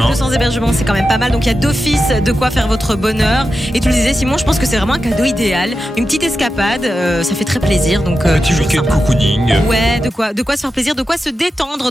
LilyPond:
<<
  \new Staff \with { instrumentName = "Five-string banjo" } { \time 4/4 \key ees \lydian \tempo 4 = 95 d''8 f''4 g''8 f''4 g''4 | f''4 f''4 ees''8. ees''16 f''4 | ees''2. r4 | ees''4 f''4 ees''4 f''4 | }
  \new Staff \with { instrumentName = "Upright piano" } { \time 4/4 \key ees \lydian r1 | r1 | r1 | g'16 bes'8 ees''16 g'16 g''16 g'16 bes'16 g'16 ees''16 g'16 g''16 g'16 bes'16 g'16 ees''16 | }
  \new Staff \with { instrumentName = "Steel-string acoustic guitar" } { \time 4/4 \key ees \lydian <bes, d f bes d' bes'>8. <f bes d' bes'>16 <bes, d f bes d' bes'>16 <f bes d' bes'>8 <f bes d' bes'>8 <f bes d' bes'>16 <f bes d' bes'>16 <f bes d' bes'>16 <bes, d f bes d' bes'>8 <f bes d' bes'>16 <f bes d' bes'>16 | <ees f bes ees' g'>8. <bes ees' g'>16 <ees f bes ees' g'>16 <bes ees' g'>8 <bes ees' g'>8 <bes ees' g'>16 <f bes ees' g'>16 <bes ees' g'>16 <ees f bes ees' g'>8 <f bes ees' g'>16 <bes ees' g'>16 | <des aes des' ees' aes'>8. <des' ees' aes'>16 <des aes des' ees' aes'>16 <des' ees' aes'>8 <des' ees' aes'>8 <des' ees' aes'>16 <aes des' ees' aes'>8 <des aes des' ees' aes'>8 <aes des' ees' aes'>16 <des' ees' aes'>16 | <ees g bes ees' g'>8 <g bes ees' g'>8 <ees g bes ees' g'>8 <g bes ees' g'>16 <bes ees' g'>8 <bes ees' g'>16 <g bes ees' g'>8 <ees g bes ees' g'>16 <bes ees' g'>8 <bes ees' g'>16 | }
  \new Staff \with { instrumentName = "Steel-string acoustic guitar" } { \time 4/4 \key ees \lydian << { r8 d'8 f'4 d'4 d'8 f'8 | r8 bes8 f'4 bes4 bes8 f'8 | r8 ees'8 aes'4 ees'4 ees'8 aes'8 | <g bes g' bes'>4 bes4. g'4 bes8 | } \\ { <bes, f>4. f4 f4. | ees4. g4 g4. | des4. aes4 aes4. | ees8 g4 g8 bes,4 g4 | } >> }
  \new Staff \with { instrumentName = "Fingered electric bass" } { \clef bass \time 4/4 \key ees \lydian bes,,4 bes,,4 bes,,4 d,4 | ees,4 ees,4 ees,4 ees,4 | r1 | ees,4 bes,,4 ees,4 ees,4 | }
  \new DrumStaff \with { instrumentName = "Drums" } \drummode { \time 4/4 <bd tomfh>8 tomfh8 <bd sn tomfh>8 tomfh8 <bd tomfh>8 tomfh8 <bd sn tomfh>8 tomfh8 | <bd tomfh>8 tomfh8 <bd sn tomfh>8 tomfh8 <bd tomfh>8 tomfh8 <bd sn tomfh>8 tomfh8 | r4 r4 r4 r4 | <bd tomfh>8. tomfh16 <bd sn>8 tomfh8 <bd tomfh>4 <bd sn>8 tomfh8 | }
>>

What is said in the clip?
hein. 2200 hébergements, c'est quand même pas mal. Donc il y a d'office de quoi faire votre bonheur. Et tu le disais, Simon, je pense que c'est vraiment un cadeau idéal. Une petite escapade, euh, ça fait très plaisir. Donc euh, Petit toujours week-end cocooning. Ouais, de quoi, de quoi se faire plaisir, de quoi se détendre.